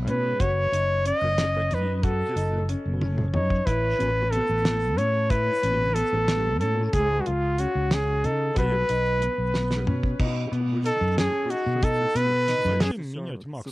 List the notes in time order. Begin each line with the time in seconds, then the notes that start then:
0.07 B2 C#4 B4, closed hi-hat
0.40 F#1 F#4 C#5, kick, closed hi-hat
0.72 F#1 D#4, closed hi-hat
1.05 C#4 D#5, closed hi-hat
1.21 F#1
1.38 C#4, snare, closed hi-hat
1.71 F#2 D#4 B4, closed hi-hat
1.96 B4
2.03 F#4 A4, kick, closed hi-hat
2.36 F#1 D#4, closed hi-hat
2.69 C#4, closed hi-hat
2.86 F#1
3.02 C#4, high tom
3.18 mid tom
3.34 F#2 D#4 C#5, mid tom
3.50 kick
3.66 A1 E4 B4, kick, closed hi-hat
3.99 A1 C#4, closed hi-hat
4.31 B3 A4, closed hi-hat
4.49 A1
4.64 B3, snare, closed hi-hat
4.97 A2 C#4 C#5, closed hi-hat
5.30 E4 B4, kick, closed hi-hat
5.62 A1 C#4, closed hi-hat
5.94 B3 A4, closed hi-hat
6.12 A1
6.28 B3, snare, closed hi-hat
6.60 A2 C#4 A4, closed hi-hat
6.85 A4
6.93 C#2 G#4, kick, closed hi-hat
7.21 F#4
7.26 C#2 F4, closed hi-hat
7.58 C#4 F#4, closed hi-hat
7.75 C#2
7.91 C#4 G#4, snare, closed hi-hat
8.24 C#3 D#4 A4, closed hi-hat
8.56 B1 F#4 B4, kick, closed hi-hat
8.89 B1 D#4, closed hi-hat
9.22 B3, closed hi-hat
9.38 B1
9.54 B3, snare
9.71 snare
9.87 B2 C#4, mid tom
10.04 kick
10.20 B2 D#4, kick, crash
10.52 B2 B3, closed hi-hat
10.85 D#4 A4, closed hi-hat
11.01 F#2
11.17 C#4 G#4, snare, closed hi-hat
11.50 D#4 F#4, closed hi-hat
11.66 B2
11.83 D#4 A4, kick, closed hi-hat
12.15 B2 B3 B4, closed hi-hat
12.48 D#4, snare, closed hi-hat
12.65 F#2
12.80 C#4 G#4, snare, closed hi-hat